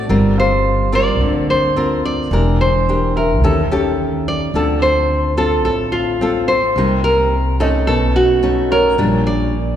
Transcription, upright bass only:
0.09 1.21 G1 medium
1.21 2.28 D2 medium
2.31 3.42 E1 medium
3.42 4.50 D#2 medium
4.54 5.65 D2 medium
5.65 6.72 A1 medium
6.76 7.87 C2 medium
7.87 8.95 B1 medium
8.99 9.76 A#1 medium

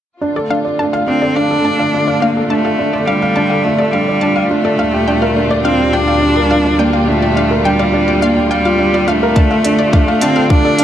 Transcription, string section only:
0.22 4.75 D3 medium
0.22 4.75 A3 medium
0.22 10.84 F4 medium
4.80 9.33 D2 medium
4.80 9.33 A#2 medium
4.80 9.33 G3 medium
9.35 10.84 D3 medium
9.35 10.84 A3 medium

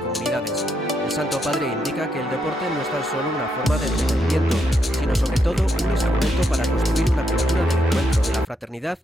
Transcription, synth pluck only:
0.00 0.17 C4 medium
0.00 0.17 C5 medium
0.26 0.81 D4 medium
0.26 0.81 D5 loud
0.90 1.45 D4 medium
0.90 1.45 D5 medium
1.53 1.96 E4 medium
1.53 1.96 E5 medium

